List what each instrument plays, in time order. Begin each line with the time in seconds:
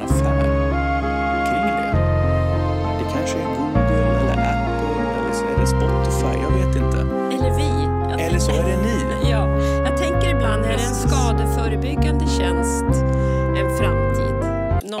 Already playing: grand piano C3 G3 E4 G4, steel-string acoustic guitar E3 C4 E4 G4
0.10 fingered electric bass C#2, grand piano C#3, steel-string acoustic guitar D#3, string section G#4 D#5 F5 C#6, flugelhorn C#5
0.40 grand piano G#3, steel-string acoustic guitar C#4
0.71 grand piano F4, steel-string acoustic guitar F4, flugelhorn F5
1.01 steel-string acoustic guitar G#3, grand piano G#4, flugelhorn F5
1.31 steel-string acoustic guitar C#4, grand piano F4
1.62 steel-string acoustic guitar G#3, grand piano G#4
1.92 fingered electric bass F1, steel-string acoustic guitar D#3, grand piano F3, string section A4 D#5 C6, flugelhorn D#5
2.23 steel-string acoustic guitar C4, grand piano C4
2.54 grand piano D#4, steel-string acoustic guitar F4
2.84 steel-string acoustic guitar A3, grand piano A4
3.15 steel-string acoustic guitar C4, grand piano C5
3.45 steel-string acoustic guitar A3, grand piano A4
3.75 fingered electric bass A#1, steel-string acoustic guitar G#3, grand piano A#3, string section G#4 C#5 A#5, flugelhorn C#5
4.06 steel-string acoustic guitar C#4, grand piano F4
4.36 grand piano A#3, steel-string acoustic guitar F4, flugelhorn F5
4.67 steel-string acoustic guitar G#3, grand piano F4, flugelhorn A#4
4.97 grand piano A#3, steel-string acoustic guitar C#4
5.27 steel-string acoustic guitar G#3, grand piano F4
5.56 fingered electric bass C2, steel-string acoustic guitar F3, grand piano C4, string section G4 C5 F5 C6
5.88 steel-string acoustic guitar F4, grand piano G4
6.19 grand piano C4, steel-string acoustic guitar G4
6.48 fingered electric bass C2, steel-string acoustic guitar G3, grand piano C4, string section C5 E5
6.80 steel-string acoustic guitar E4, grand piano G4
7.10 steel-string acoustic guitar C4, grand piano C4, flugelhorn G4
7.40 fingered electric bass F1, steel-string acoustic guitar F3 G#4, grand piano F3, flugelhorn G#4
7.71 steel-string acoustic guitar C4, grand piano C4
8.00 grand piano F4, steel-string acoustic guitar G#4
8.31 fingered electric bass C2, steel-string acoustic guitar G#3, grand piano C4, flugelhorn C5
8.62 steel-string acoustic guitar C4, grand piano F4
8.93 grand piano C4, steel-string acoustic guitar G#4
9.22 fingered electric bass C#2, grand piano C#3, steel-string acoustic guitar F3 G#4, flugelhorn C#5
9.53 grand piano G#3, steel-string acoustic guitar C#4
9.84 grand piano B3, steel-string acoustic guitar G#4
10.13 fingered electric bass G#1, steel-string acoustic guitar B3, grand piano F4
10.43 grand piano G#3, steel-string acoustic guitar C#4
10.74 grand piano B3, flugelhorn G4
11.05 fingered electric bass C#2, grand piano C#3, steel-string acoustic guitar A#3 F#4, flugelhorn G#4
11.35 grand piano A#3, steel-string acoustic guitar C#4
11.66 grand piano C#3, steel-string acoustic guitar F#4
11.97 fingered electric bass C#2, steel-string acoustic guitar A#3, grand piano A#3, flugelhorn A#4
12.26 grand piano C#3, steel-string acoustic guitar C#4
12.57 grand piano A#3, steel-string acoustic guitar F#4
12.87 fingered electric bass C2, grand piano C3, steel-string acoustic guitar E3 G4, flugelhorn C5
13.19 grand piano G3, steel-string acoustic guitar C4
13.49 grand piano E4, steel-string acoustic guitar G4
13.79 fingered electric bass G1, steel-string acoustic guitar A#3, grand piano G4
14.09 grand piano G3, steel-string acoustic guitar C4
14.40 grand piano E4, steel-string acoustic guitar G4, flugelhorn E5
14.69 fingered electric bass F1, steel-string acoustic guitar F3 G4, grand piano F3, string section G#3 F5 G5 C6
14.74 flugelhorn F5